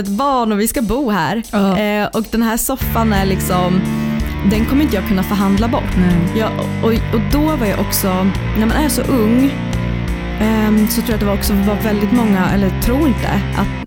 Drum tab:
HH |x---x---x---x---|x-x-x-x-x-x-x-xx|x-xxx-x-x-xxx-x-|x-x-x-x-x-x-x-xx|
BD |----------------|o-o-----o-o-----|o-o-----o-o-----|o-o-----o-o-----|

HH |x-xxx-x-x-xxx-x-|
BD |o-o-----o-o-----|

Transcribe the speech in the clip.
ett barn och vi ska bo här. Eh, och den här soffan är liksom den kommer inte jag kunna förhandla bort. Jag, och, och då var jag också, när man är så ung ehm, så tror jag att det var också var väldigt många, eller tror inte att